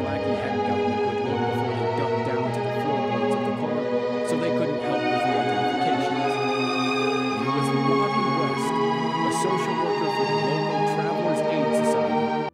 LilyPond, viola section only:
\new Staff \with { instrumentName = "Viola section" } { \time 6/8 \key gis \minor \tempo 4. = 49 << { gis'4. fis'4. | gis'4. gis'4. | fis'4. gis'8 gis'8 a'8 | ais'8 gis'8 fis'8 gis'8 e'8 fis'8 |
gis'4. g'4. | } \\ { b2. | gis4. b4. | dis'8 dis'8 cis'8 bis4. | ais2. |
gis4. ais4. | } >> }